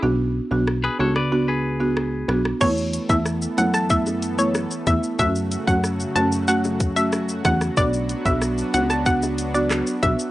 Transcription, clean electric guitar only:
X:1
M:4/4
L:1/16
Q:1/4=93
K:Emix
V:1 name="Clean electric guitar"
z4 z [GB] [Ac] [Bd]2 [GB]6 z | z16 | z16 | z16 |]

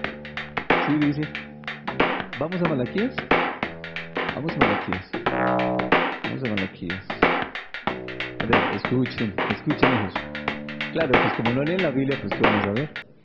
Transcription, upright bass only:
X:1
M:4/4
L:1/16
Q:"Swing 16ths" 1/4=92
K:Bm
V:1 name="Upright bass" clef=bass
D,,4 z2 D,,4- D,, =C,, z4 | D,,4 z2 E,,4- E,, D,, z3 ^A,,, | B,,,4 z2 F,,,4- F,,, A,,, z4 | B,,,4 z2 B,,,4- B,,, A,,, z2 D,,2- |
D,,4 z2 D,,4- D,, =C,, z4 |]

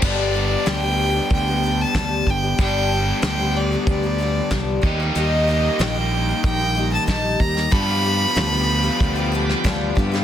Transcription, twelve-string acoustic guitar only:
X:1
M:4/4
L:1/16
Q:1/4=94
K:Gdor
V:1 name="Twelve-string acoustic guitar"
[G,,D,G,=B,DG]2 [G,B,DG]2 [G,,D,G,B,DG] [G,B,DG]2 [G,B,DG]2 [G,B,DG] [G,B,DG]2 [G,,D,G,B,DG]2 [G,B,DG] [G,B,DG] | [G,,D,G,=B,DG]2 [G,B,DG]2 [G,,D,G,B,DG] [G,B,DG]2 [G,B,DG]2 [G,B,DG] [G,B,DG]2 [G,,D,G,B,DG]2 [G,_B,_EG] [B,EG] | [_E,G,B,_EG]2 [G,B,EG]2 [E,G,B,EG] [B,EG]2 [B,EG]2 [B,EG] [G,B,EG]2 [E,G,B,EG]2 [G,B,EG] [B,EG] | [G,,D,F,=B,FG]2 [F,B,FG]2 [G,,D,F,B,FG] [F,B,FG]2 [F,B,FG]2 [F,B,FG] [F,B,FG]2 [G,,D,F,B,FG]2 [F,B,FG] [F,B,FG] |]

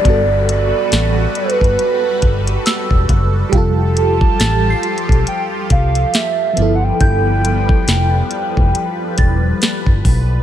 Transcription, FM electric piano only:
X:1
M:4/4
L:1/8
Q:"Swing 16ths" 1/4=69
K:G
V:1 name="FM electric piano"
[G,B,FA]8 | [G,=FGA]6- [G,FGA] [=F,B,EA]- | [=F,B,EA]6- [F,B,EA] z |]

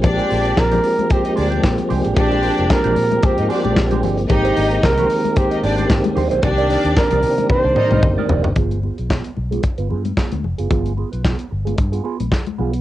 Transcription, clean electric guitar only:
X:1
M:4/4
L:1/16
Q:"Swing 16ths" 1/4=112
K:Gphr
V:1 name="Clean electric guitar"
z [A,DG] [A,DA] z2 [A,DG] z4 [A,DA] [A,DG] z2 [A,DG] [A,DG] | z [A,DG] [A,DG] z2 [A,DG] z4 [A,DG] [A,DG] z [A,DG] [A,DG] z | z [DGc] [DGd] z2 [DGc]2 z3 [DGd] [DGc] z2 [DGc] [DGc] | z [EBd] [EBd] z2 [EBd] z4 [EBd] [EBd] z [EBd] [EBd] z |
[=B,FA] z [B,FA] [B,FA] [B,FA] z2 [B,FA] z [B,F=B] [B,FA] z [B,FA] z2 [B,FA] | [=B,FA] z [B,FA] [B,F=B] [B,FA] z2 [B,FA] z [B,FA] [B,FA] z3 [B,FA] z |]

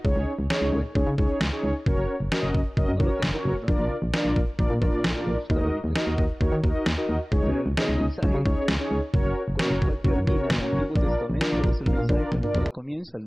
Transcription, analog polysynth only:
X:1
M:4/4
L:1/16
Q:1/4=132
K:Dbmix
V:1 name="Analog polysynth"
[DEAd]3 z [DEAd]3 z [DEAd] z [DEAd]2 z [DEAd]2 z | [DGBd]3 z [DGBe]3 z [DGBe] z [DGBd]2 z [DGBd]2 z | [=DFB=d]3 z [DFBd]3 z [DFBd] z [DFBd]2 z [DFBd]2 z | [EGBe]3 z [EGBe]3 z [EGBd] z [EGBe]2 z [EGBe]2 z |
[DEAd]3 z [DEAe]3 z [DEAd] z [DEAd]2 z [DEAd]2 z | [DGBd]3 z [DGBd]3 z [DGBd] z [DGBd]2 z [DGBd]2 z | [=DFB=d]3 z [DFBd]3 z [DFBf] z [DFBd]2 z [DFBd]2 z |]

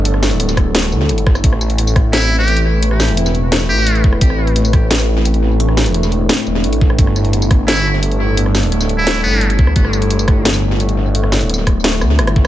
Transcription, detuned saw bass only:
X:1
M:4/4
L:1/16
Q:1/4=173
K:Gmix
V:1 name="Detuned saw bass" clef=bass
G,,,3 D,,,6- D,,, D,,2 G,,,4 | A,,,16- | A,,,3 E,,,6- E,,, A,,,4 E,,,2 | A,,,16- |
A,,,3 E,,,4- E,,, z2 E,,,2 A,,,4 | G,,,16- | G,,,3 D,,,6- D,,, G,,,4 D,,2 | G,,,16- |
G,,,3 D,,,6- D,,, D,,2 G,,,4 |]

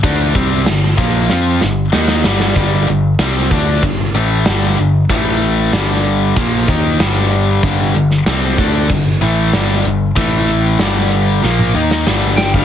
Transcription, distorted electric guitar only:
X:1
M:4/4
L:1/8
Q:1/4=95
K:Gm
V:1 name="Distorted electric guitar" clef=bass
[D,A,D] [C,G,C] [G,,D,] [B,,F,B,] [F,CF] [G,,D,] [E,B,E] [G,,D,G,] | [G,,D,G,] [G,,D,] [C,G,C] [D,A,D] [G,,D,] [A,,=E,A,] [G,,D,G,] [G,,D,] | [A,,=E,A,]2 [G,,D,G,]2 [B,,F,B,] [_E,B,E] [G,,D,G,]2 | [G,,D,G,] [G,,D,] [C,G,C] [D,A,D] [G,,D,] [A,,=E,A,] [G,,D,G,] [G,,D,] |
[A,,=E,A,]2 [G,,D,G,]2 [B,,F,B,] [_E,B,E] [G,,D,G,]2 |]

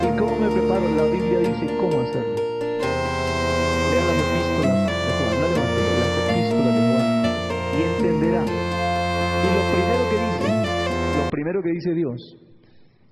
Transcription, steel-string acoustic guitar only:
X:1
M:3/4
L:1/16
Q:1/4=64
K:Bblyd
V:1 name="Steel-string acoustic guitar"
[B,,B] D B D B D [B,,B] D B D B D | [C,c] E c E c E [C,c] E c E c E | [B,,B] D B D B D [B,,B] D B D B D | [F,A] F A F A F A F A F A F |]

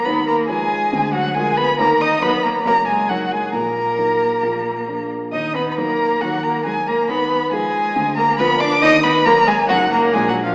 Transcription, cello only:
X:1
M:4/4
L:1/8
Q:1/4=137
K:Ebm
V:1 name="Cello"
C B, A,3 G, A, C | B, E C B, B, A, G, A, | B,6- B, z | E C B,2 G, B, A, B, |
C2 A,3 B, C =D | E C B, A, G, B, (3A, G, F, |]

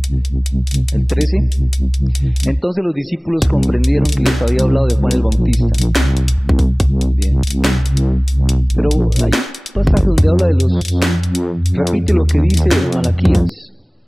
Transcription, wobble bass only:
X:1
M:4/4
L:1/8
Q:"Swing 16ths" 1/4=142
K:Cm
V:1 name="Wobble bass" clef=bass
C,,8- | C,,4 z4 | C,,3 C,,4- C,,- | C,, B,,,3 C,,2 C,,2 |
C,,3 C,,4- C,,- | C,, B,,,3 z2 G,,,2 | F,,3 F,,4- F,,- | F,, E,,3 F,,2 F,,2 |]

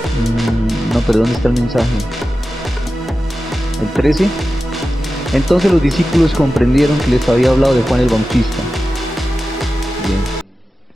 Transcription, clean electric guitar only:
X:1
M:4/4
L:1/8
Q:"Swing 16ths" 1/4=138
K:C
V:1 name="Clean electric guitar"
[E,E] z [E,E]4 [D,D]2- | [D,D] z4 [E,E]3 | [E,E] z [E,E]4 [D,D]2- | [D,D] z4 [A,A]3 |
[E,E] z [E,E]2 [E,E] z [E,E]2 | [E,E] z [E,E]2 [E,E] z [E,E]2 |]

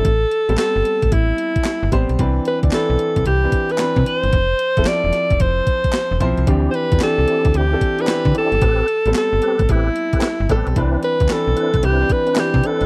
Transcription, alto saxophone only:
X:1
M:4/4
L:1/16
Q:"Swing 16ths" 1/4=112
K:Am
V:1 name="Alto saxophone"
A4 A4 E6 z2 | z2 B2 A4 G3 B3 c2- | c4 d4 c6 z2 | z3/2 c/2 B2 A4 G3 B3 A2- |
A4 A4 E6 z2 | z2 B2 A4 G2 B2 G2 A2 |]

